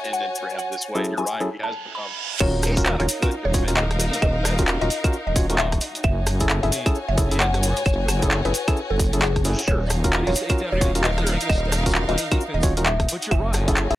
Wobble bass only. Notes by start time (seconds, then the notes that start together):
2.40 D#1
3.00 D#1
3.45 D#1
4.22 D#1
4.82 D#1
5.27 D#1
6.04 F#1
6.63 F#1
7.09 F#1
7.86 F#1
8.45 F#1
8.91 F#1
9.68 D#1
10.27 D#1
10.72 D#1
11.50 D#1
12.09 D#1
12.54 D#1
13.31 F#1
13.91 F#1